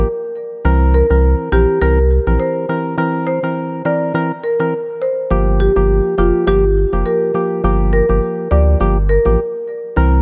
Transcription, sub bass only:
0.65 C2
1.10 C2
1.52 A#1
1.82 C2
2.27 A#1
5.31 G1
5.77 G1
6.18 F1
6.48 G1
6.93 F1
7.64 G1
8.10 G1
8.51 D2
8.81 G1
9.26 A1
9.97 C2

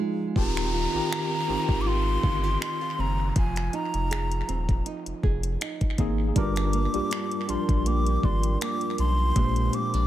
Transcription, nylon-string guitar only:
Already playing: F3 D#4
0.00 G#3
0.36 D#3
0.73 F4
1.11 G4
1.48 C4
1.86 F4
2.23 F4
2.44 G4
2.61 D#4
2.81 F4
2.98 C4
3.36 F3
3.73 D#4
4.11 G#4
4.48 C4
4.86 D#4
5.23 G#4
5.61 D#4
5.98 C4
6.36 G2
6.73 A#3
7.11 D4
7.49 F3
7.86 A#3
8.24 D4
8.61 A#3
8.98 F3
9.36 A#2
9.73 C4
9.94 D4

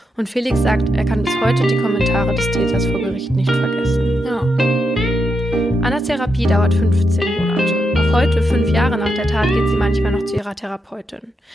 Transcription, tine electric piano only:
0.50 A#3 D4 D#4 G4
1.61 A#3 D4 D#4 G4
2.55 A#3 D4 D#4 G4
3.47 A#3 D4 D#4 G4
4.58 A#3 D4 D#4 G4
5.52 A#3 D4 D#4 G4
6.45 G#3 C4 D#4 G4
7.56 G#3 C4 D#4 G4
8.50 G#3 C4 D#4 G4
9.42 A#3 D4 D#4 G4

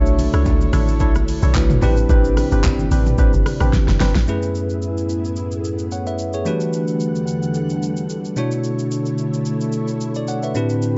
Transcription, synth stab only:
Already playing: D4 E4 A4 C#5
0.33 D4 E4 A4 C#5
0.73 D4 E4 A4 C#5
1.00 D4 E4 A4 C#5
1.43 D4 E4 A4 C#5
1.82 C4 D4 G4 B4
2.09 C4 D4 G4 B4
2.52 C4 D4 G4 B4
2.91 C4 D4 G4 B4
3.18 C4 D4 G4 B4
3.61 C4 D4 G4 B4
4.00 C4 D4 G4 B4

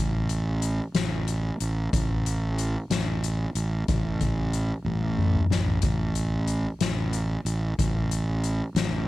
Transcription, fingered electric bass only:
Already playing: A1
0.94 A1
1.60 A1
1.93 A1
2.90 A1
3.55 A1
3.89 A1
4.85 A1
5.50 A1
5.83 A1
6.81 A1
7.45 A1
7.79 A1
8.75 A1

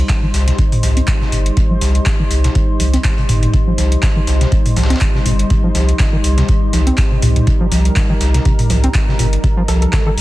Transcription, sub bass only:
0.34 C2
0.83 C2
1.32 G1
1.81 C2
2.31 C2
2.80 C2
3.29 G1
3.78 C2
4.27 C2
4.77 C2
5.26 G1
5.75 C2
6.24 C2
6.73 C2
7.22 C2
7.72 C2
8.21 C2
8.70 C2
9.19 G1
9.68 C2

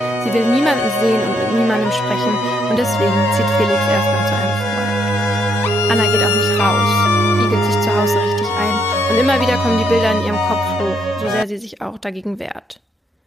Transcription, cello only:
Already playing: B2
0.81 B2
1.86 B2
2.79 G#2
3.71 G#2
4.64 G#2
5.67 G#2
8.46 F#2
11.27 B2

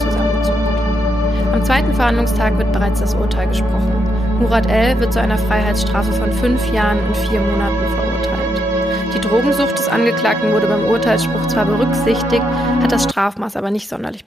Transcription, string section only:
Already playing: F#3 A3 D4 D5
3.31 C#5
4.27 E4
9.72 E3
10.00 B3
11.08 C#4

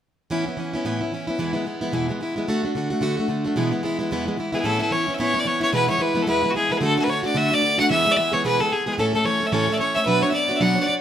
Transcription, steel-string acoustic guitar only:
0.30 A2 E3 B3 C#4 E4
0.46 B3 C#4 E4
0.57 E3 B3 C#4 E4
0.73 B3 C#4 E4
0.85 A2 E3 B3 C#4 E4
1.01 B3 C#4 E4
1.12 E3 B3 C#4 E4
1.27 B3 C#4 E4
1.38 E2 B2 E3 G#3 B3 E4
1.53 E3 G#3 B3 E4
1.65 E3 G#3 B3 E4
1.81 E3 G#3 B3 E4
1.92 E2 B2 E3 G#3 B3 E4
2.08 E3 G#3 B3 E4
2.20 E3 G#3 B3 E4
2.36 E3 G#3 B3 E4
2.48 D3 A3 D4 F#4
2.63 A3 D4 F#4
2.75 D3 A3 D4 F#4
2.90 A3 D4 F#4
3.01 D3 A3 D4 F#4
3.17 A3 D4 F#4
3.28 D3 A3 D4 F#4
3.44 A3 D4 F#4
3.56 E2 B2 E3 G#3 B3 E4
3.71 E3 G#3 B3 E4
3.83 E3 G#3 B3 E4
3.99 E3 G#3 B3 E4
4.11 E2 B2 E3 G#3 B3 E4
4.26 E3 G#3 B3 E4
4.37 E3 G#3 B3 E4
4.52 E3 G#3 B3 E4
4.64 A2 E3 B3 C#4 E4
4.79 B3 C#4 E4
4.91 E3 B3 C#4 E4
5.07 B3 C#4 E4
5.19 A2 E3 B3 C#4 E4
5.34 B3 C#4 E4
5.45 E3 B3 C#4 E4
5.61 B3 C#4 E4
5.72 E2 B2 E3 G#3 B3 E4
5.88 E3 G#3 B3 E4
5.99 E3 G#3 B3 E4
6.15 E3 G#3 B3 E4
6.26 E2 B2 E3 G#3 B3 E4
6.43 E3 G#3 B3 E4
6.54 E3 G#3 B3 E4
6.69 E3 G#3 B3 E4
6.81 D3 A3 D4 F#4
6.97 A3 D4 F#4
7.08 D3 A3 D4 F#4
7.23 A3 D4 F#4
7.35 D3 A3 D4 F#4
7.51 A3 D4 F#4
7.62 D3 A3 D4 F#4
7.78 A3 D4 F#4
7.90 E2 B2 E3 G#3 B3 G#4
8.05 E3 G#3 B3 G#4
8.17 E3 G#3 B3 G#4
8.32 E3 G#3 B3 G#4
8.44 E2 B2 E3 G#3 B3 G#4
8.59 E3 G#3 B3 G#4
8.70 E3 G#3 B3 G#4
8.86 E3 G#3 B3 G#4
8.98 A2 E3 A3 C#4 A4
9.13 A3 C#4 A4
9.25 E3 A3 C#4 A4
9.40 A3 C#4 A4
9.52 A2 E3 A3 C#4 A4
9.68 A3 C#4 A4
9.80 E3 A3 C#4 A4
9.95 A3 C#4 A4
10.06 B2 F#3 B3 D4 F#4 C#5
10.21 B3 D4 F#4 C#5
10.32 B3 D4 F#4 C#5
10.48 B3 D4 F#4 C#5
10.60 B2 F#3 B3 D4 F#4 C#5
10.75 B3 D4 F#4 C#5
10.87 B3 D4 F#4 C#5

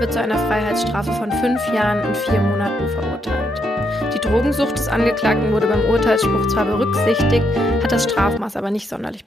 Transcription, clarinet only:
0.05 A#4
0.29 A4
1.30 G5
1.56 D#5
2.05 C5
2.29 D5
2.43 D5
2.68 C5
2.79 A#4
3.28 C5
3.41 D5
3.53 D#5
4.03 D5
4.27 C5
4.54 D5
4.99 D#5
5.12 D5
5.38 A#4
5.61 A4
5.74 A#4
5.98 A4
6.23 G4
6.65 A4
6.72 G4
6.98 D#5
7.09 D5
7.34 A#4
7.59 A4
7.72 A#4
7.84 C5
8.07 A#4
8.13 A4
8.21 A#4

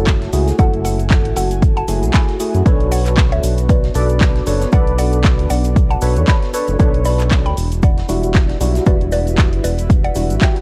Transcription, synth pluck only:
Already playing: A4 C#5
0.59 A4 F#5
0.85 A4 F#5
1.37 A4 F#5
1.77 F#5 A5
2.14 G#5 B5
2.92 D5 F#5
3.32 C#5 E5
3.69 B4 D5
4.73 D5 F#5
4.98 D5 F#5
5.50 D5 F#5
5.91 F#5 A5
6.28 D5 B5
7.05 D5 B5
7.46 G5 B5
7.83 D5 F#5
8.86 B4 D5
9.12 B4 D5
9.64 B4 D5
10.04 D5 F#5
10.42 E5 G5

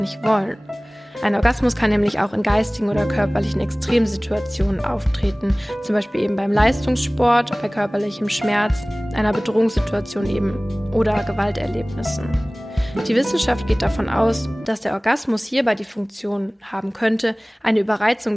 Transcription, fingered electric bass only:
1.60 A1
2.50 A1
2.97 D2
4.79 A1
6.60 D2
8.88 A1
9.77 A1
10.24 G1
12.06 D2
13.42 C2
13.87 D2

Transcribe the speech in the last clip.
nicht wollen. Ein Orgasmus kann nämlich auch in geistigen oder körperlichen Extremsituationen auftreten, zum Beispiel eben beim Leistungssport, bei körperlichem Schmerz, einer Bedrohungssituation eben oder Gewalterlebnissen. Die Wissenschaft geht davon aus, dass der Orgasmus hierbei die Funktion haben könnte, eine Überreizung